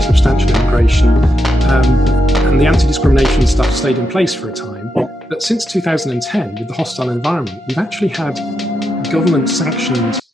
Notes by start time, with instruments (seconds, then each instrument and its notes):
Already playing: ambient pad G#3 D#4 F#4 C5 G#5, synth texture F5
0.03 closed hi-hat
0.10 detuned saw bass F#1, ambient pad A#3, kick
0.26 low bongo
0.48 closed hi-hat
0.56 clap
0.63 ambient pad C#5
0.78 detuned saw bass F#1, kick
0.93 kick, closed hi-hat
1.00 detuned saw bass A#1
1.16 low bongo
1.23 kick, low bongo
1.38 closed hi-hat
1.46 clap
1.61 closed hi-hat
1.69 closed hi-hat
1.83 closed hi-hat
1.91 detuned saw bass F#1
2.07 closed hi-hat, low bongo
2.29 closed hi-hat
2.36 clap
2.58 detuned saw bass F#1
2.74 kick, closed hi-hat, low bongo
3.04 detuned saw bass D#1, kick, low bongo
3.18 closed hi-hat
3.26 clap
3.41 kick, closed hi-hat
3.48 detuned saw bass G#1, closed hi-hat
3.64 clap, closed hi-hat
3.71 synth texture F5
3.86 closed hi-hat
4.09 closed hi-hat
4.31 closed hi-hat
4.53 closed hi-hat
4.76 closed hi-hat
4.99 closed hi-hat
5.21 closed hi-hat
5.44 closed hi-hat
5.66 closed hi-hat
5.89 closed hi-hat
6.12 closed hi-hat
6.34 closed hi-hat
6.57 closed hi-hat
6.79 closed hi-hat
7.01 closed hi-hat
7.24 closed hi-hat
7.32 ambient pad G#3, riser
7.47 ambient pad C#4, closed hi-hat
7.60 ambient pad F4
7.70 ambient pad F5, closed hi-hat
7.92 ambient pad C5, closed hi-hat
8.14 closed hi-hat
8.37 closed hi-hat
8.59 closed hi-hat
8.82 closed hi-hat
9.05 closed hi-hat
9.27 closed hi-hat
9.50 closed hi-hat
9.72 closed hi-hat
9.95 closed hi-hat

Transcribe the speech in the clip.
substantial immigration, um, and the anti-discrimination stuff stayed in place for a time. But since 2010, with the hostile environment, we've actually had government-sanctioned